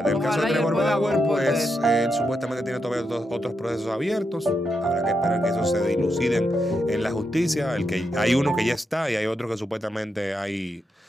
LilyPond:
<<
  \new Staff \with { instrumentName = "Felt piano" } { \time 6/8 \key f \major \tempo 4. = 55 << { d''4 c''8 e''8 d''8 f''8 | e''4. r4. | d''16 e''16 f''16 g''16 f''16 d''16 c''16 bes'16 a'16 bes'16 c''16 cis''16 | bes'4. r8 c''8 a''8 | } \\ { f'4. g'4. | g'4. r4. | a'4. f'4. | g'4. r4. | } >> }
  \new Staff \with { instrumentName = "Felt piano" } { \clef bass \time 6/8 \key f \major d8 a8 d8 d8 bes8 d'8 | c8 g8 e'8 g8 e'8 g8 | f,8 c8 f8 f,8 cis8 f8 | ees,8 bes,8 ees8 f,8 c8 f8 | }
>>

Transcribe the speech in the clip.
En el ojalá caso de Trevor Bauer, pues él supuestamente tiene todavía otros, otros procesos abiertos. Habrá que esperar que eso se diluciden en la justicia. El que hay uno que ya está y hay otro que supuestamente hay